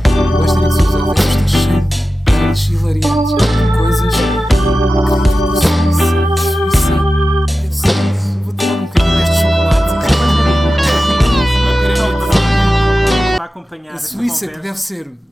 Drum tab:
HH |x-xx-xx-xx-x|x-xx-xx-xx-x|x-xx-xx-xx-x|
SD |---o-----o-o|---o-----o--|---o-o---o-o|
BD |o-o---o-----|o-o---o-----|o-o---o-----|